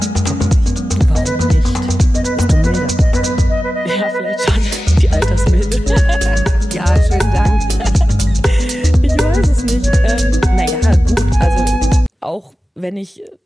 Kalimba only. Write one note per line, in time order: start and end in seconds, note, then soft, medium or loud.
0.01 0.15 G#3 loud
0.26 0.40 C#4 medium
0.41 0.46 G#3 medium
0.66 0.75 B3 medium
0.76 0.89 F#3 medium
1.01 1.14 B3 medium
1.15 1.24 B3 medium
1.40 1.49 A#3 medium
1.65 1.75 B3 medium
1.75 1.88 F#3 medium
2.00 2.13 B3 medium
2.14 2.24 B3 medium
2.39 2.48 A#3 medium
2.64 2.74 B3 medium
2.74 2.87 F#3 medium
3.13 3.23 B3 medium
3.23 3.37 F#3 medium
4.47 4.55 G#3 medium
4.72 4.85 F#4 loud
4.87 4.97 F#3 medium
5.11 5.21 G#3 medium
5.22 5.35 D#3 medium
5.46 5.60 G#4 medium
5.61 5.71 G#3 medium
5.86 5.95 C#4 medium
5.96 6.04 G#3 medium
6.21 6.34 F#4 loud
6.36 6.45 F#3 medium
6.60 6.70 G#3 medium
6.71 6.84 D#3 medium
6.96 7.09 G#4 medium
7.10 7.20 G#3 medium
7.35 7.44 C#4 medium
7.45 7.53 G#3 medium
7.70 7.83 F#4 loud
7.84 7.94 F#3 medium
8.09 8.19 G#3 medium
8.19 8.32 D#3 medium
8.44 8.57 B4 medium
8.59 8.69 B3 medium
8.84 8.93 D#4 medium
8.94 9.02 B3 medium
9.19 9.32 A#4 loud
9.33 9.43 A#3 medium
9.58 9.67 B3 medium
9.68 9.81 F#3 medium
9.93 10.06 B4 medium
10.08 10.17 B3 medium
10.32 10.42 D#4 medium
10.43 10.51 B3 medium
10.68 10.81 A#4 loud
10.82 10.92 A#3 medium
11.07 11.16 B3 medium
11.17 11.30 F#3 medium
11.42 11.55 B4 medium
11.56 11.66 B3 medium
11.81 11.91 D#4 medium
11.91 11.99 B3 medium